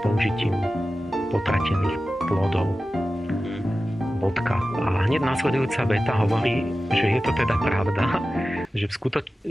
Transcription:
0.00 0.16 A#4 medium
0.00 0.16 F5 medium
0.00 0.18 A#5 medium
0.04 0.35 A#2 medium
0.17 0.29 G5 medium
0.29 0.52 A4 medium
0.29 0.53 A5 medium
0.40 0.60 A#3 soft
0.40 0.60 D4 soft
0.40 0.61 F4 soft
0.52 0.63 G5 medium
0.63 1.10 F4 medium
0.63 1.10 D5 medium
0.63 1.13 F5 medium
0.74 1.06 F2 medium
1.12 1.32 A#3 soft
1.12 1.33 D4 soft
1.12 1.33 F4 soft
1.12 1.35 A4 medium
1.12 1.35 A5 medium
1.34 1.48 A#4 medium
1.34 1.49 A#5 medium
1.47 1.79 D#2 medium
1.47 1.61 C6 loud
1.60 1.73 D6 medium
1.74 1.86 D#6 medium
1.84 2.04 A#3 soft
1.84 2.04 D#4 soft
1.84 2.04 G4 soft
1.84 2.06 A#4 medium
1.84 2.07 A#5 medium
2.06 2.21 C5 medium
2.06 2.21 C6 medium
2.20 2.52 E2 medium
2.20 2.33 C#6 loud
2.33 2.44 A#5 medium
2.43 2.57 G4 medium
2.43 2.57 G5 medium
2.57 2.77 A#3 soft
2.57 2.77 C#4 soft
2.57 2.78 E4 soft
2.57 2.79 A4 medium
2.57 2.80 A5 medium
2.80 2.94 G4 medium
2.80 2.94 G5 medium
2.94 3.24 F2 medium
2.94 3.99 F4 medium
2.94 3.99 D5 soft
2.94 4.02 F5 medium
3.29 3.56 G1 medium
3.29 3.57 G2 medium
3.64 3.92 A1 medium
3.64 3.92 A2 medium
4.00 4.28 C2 medium
4.00 4.28 C3 medium
4.00 4.23 G4 soft
4.00 4.24 G5 medium
4.24 4.38 A4 medium
4.24 4.38 A5 medium
4.36 4.68 A#2 medium
4.36 4.50 A#5 medium
4.50 4.62 C6 medium
4.61 4.74 D6 medium
4.74 4.94 F3 soft
4.74 4.94 A#3 soft
4.74 4.94 D4 soft
4.74 4.96 A4 medium
4.74 4.97 A5 medium
4.97 5.10 A#4 soft
4.97 5.11 A#5 medium
5.09 5.41 F2 medium
5.09 5.22 C6 medium
5.23 5.35 A5 medium
5.35 5.47 G5 medium
5.46 5.66 F3 soft
5.46 5.66 A3 soft
5.46 5.67 D#4 soft
5.46 5.68 A4 medium
5.46 5.69 A5 medium
5.69 5.93 A#4 medium
5.69 5.93 F5 medium
5.69 5.95 A#5 medium
5.82 6.13 A#2 medium
5.96 6.08 G5 medium
6.08 6.30 A4 soft
6.08 6.31 A5 medium
6.19 6.39 F3 soft
6.19 6.40 A#3 soft
6.19 6.40 D4 medium
6.31 6.41 G5 medium
6.41 6.88 F4 medium
6.41 6.88 D5 medium
6.41 6.91 F5 medium
6.53 6.85 F2 medium
6.90 7.10 F3 soft
6.90 7.10 A#3 soft
6.90 7.11 D4 soft
6.90 7.12 G4 medium
6.90 7.13 G5 loud
7.12 7.26 A4 medium
7.12 7.27 A5 medium
7.24 7.56 D#2 medium
7.24 7.39 A#5 loud
7.39 7.51 C6 loud
7.51 7.63 D6 medium
7.61 7.82 G3 soft
7.61 7.82 A#3 soft
7.61 7.82 D4 soft
7.61 7.84 A4 medium
7.61 7.85 A5 medium
7.86 7.99 A#4 medium
7.86 7.99 A#5 medium
7.98 8.29 E2 medium
7.98 8.18 E3 soft
7.98 8.19 A#3 soft
7.98 8.19 C#4 soft
7.98 8.11 C6 medium
8.13 8.24 A5 medium
8.24 8.36 G5 medium
8.35 8.65 F2 medium
8.35 8.55 D#3 soft
8.35 8.55 A3 soft
8.35 8.56 C4 soft
8.35 8.57 F4 medium
8.35 8.58 F5 medium
8.57 8.65 A4 soft
8.57 8.65 A5 medium

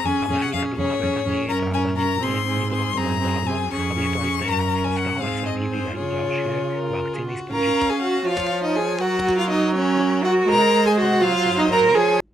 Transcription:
0.04 0.12 F2 soft
0.04 0.29 C#4 soft
0.04 0.28 G#4 soft
0.04 0.43 G#5 medium
0.29 0.37 F2 soft
0.29 0.53 C#4 soft
0.29 0.53 G#4 soft
0.41 0.52 F#5 medium
0.53 0.61 F2 soft
0.53 0.77 C#4 soft
0.53 0.77 G#4 soft
0.53 0.61 F5 medium
0.76 0.86 F2 soft
0.76 1.01 C#4 soft
0.76 1.01 G#4 soft
0.76 1.48 C#5 medium
1.02 1.10 F2 soft
1.02 1.25 C#4 soft
1.02 1.26 G#4 soft
1.25 1.34 F2 soft
1.25 1.49 C#4 soft
1.25 1.49 G#4 soft
1.49 2.14 F#2 medium
1.49 1.73 C#4 soft
1.49 1.73 A#4 soft
1.49 1.57 A#5 medium
1.73 1.97 C#4 soft
1.73 1.97 A#4 soft
1.73 1.82 G#5 medium
1.97 2.21 C#4 soft
1.97 2.22 A#4 soft
1.97 2.24 A#5 medium
2.22 2.88 G#2 medium
2.22 2.46 C4 soft
2.22 2.47 G#4 soft
2.22 2.71 C6 medium
2.46 2.70 C4 soft
2.46 2.72 G#4 soft
2.71 2.95 C4 soft
2.71 2.96 G#4 soft
2.71 2.99 C6 medium
2.96 3.63 F#2 soft
2.96 3.19 C4 soft
2.96 3.20 G#4 soft
2.96 3.48 A#5 medium
3.20 3.45 C4 soft
3.20 3.46 G#4 soft
3.45 3.70 C4 soft
3.45 3.71 G#4 soft
3.45 3.72 G#5 medium
3.70 4.38 F2 soft
3.70 3.95 C#4 soft
3.70 3.95 G#4 soft
3.70 4.49 C#6 medium
3.95 4.20 C#4 soft
3.95 4.20 G#4 soft
4.20 4.44 C#4 soft
4.20 4.45 G#4 soft
4.45 5.17 F#2 soft
4.45 5.21 C#4 soft
4.45 5.16 A#4 soft
4.45 4.86 A#5 medium
4.84 4.98 G#5 medium
4.96 5.24 F#5 medium
5.20 5.98 G#2 soft
5.20 5.95 C4 soft
5.20 5.95 G#4 soft
5.20 5.45 F5 medium
5.46 5.54 D#5 soft
5.72 5.97 C5 soft
5.96 7.31 C#3 soft
5.96 7.28 F4 soft
5.96 6.68 G#4 soft
5.96 6.74 C#5 soft
6.75 7.15 A#4 soft
7.14 7.26 G#4 soft
7.27 7.52 F#4 soft
7.51 8.22 C#4 soft
7.51 7.91 A#4 medium
7.51 8.22 F5 soft
7.51 7.91 A#5 medium
7.89 8.01 G#4 soft
7.89 8.01 G#5 soft
8.02 8.28 F#4 medium
8.02 8.26 F#5 medium
8.26 9.02 F3 medium
8.26 8.63 F4 medium
8.26 9.02 C#5 soft
8.26 8.63 F5 medium
8.63 8.77 D#4 medium
8.63 8.77 D#5 medium
8.75 9.00 G#4 medium
8.75 9.02 G#5 medium
9.00 10.47 F#3 medium
9.00 9.37 F#4 medium
9.00 9.75 A#4 soft
9.00 9.37 F#5 medium
9.38 9.50 F4 medium
9.38 9.50 F5 medium
9.50 9.74 D#4 medium
9.50 9.74 D#5 medium
9.74 10.25 C#4 medium
9.74 10.50 A#4 medium
9.74 10.23 C#5 medium
10.24 10.50 F#4 medium
10.24 10.32 F#5 medium
10.48 11.23 G#3 medium
10.48 10.86 A#4 medium
10.48 11.20 C5 medium
10.48 10.85 A#5 medium
10.85 10.98 G#4 medium
10.85 10.91 G#5 medium
10.97 11.22 F#4 medium
10.97 11.25 F#5 medium
11.21 11.94 F#3 medium
11.21 11.57 F4 medium
11.21 11.96 C5 medium
11.21 11.61 F5 medium
11.58 11.63 D#4 medium
11.58 11.71 D#5 medium
11.70 11.96 A#4 medium
11.70 11.80 A#5 medium
11.95 12.20 F3 medium
11.95 12.20 G#4 medium
11.95 12.20 C#5 medium
11.95 12.20 G#5 medium

